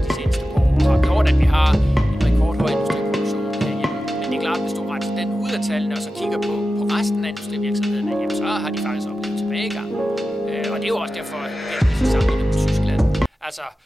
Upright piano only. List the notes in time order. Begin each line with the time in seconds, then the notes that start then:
Already playing: F4 G4 G#4
0.77 D#4
0.81 F4 C#5
2.63 A#3
2.67 G#4 C#5
4.27 C4 G#4
4.35 A#4
6.15 F4 G4
6.23 G#4
8.02 D#4 F4
8.10 C#5
9.90 A#3 G#4
9.98 C#5
12.01 C4
12.05 G#4 A#4